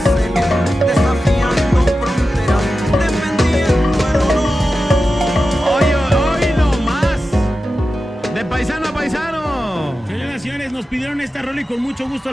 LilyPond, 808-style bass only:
\new Staff \with { instrumentName = "808-style bass" } { \clef bass \time 4/4 \key gis \dorian \tempo 4 = 99 fis,,4 r8 cis,8 fis,,8. ais,,8. eis,,8 | gis,,4 r8 dis,8 gis,,8. b,,8. fis,,8 | fis,,4 r8 cis,8 fis,,8. ais,,8. eis,,8 | r1 |
r1 | }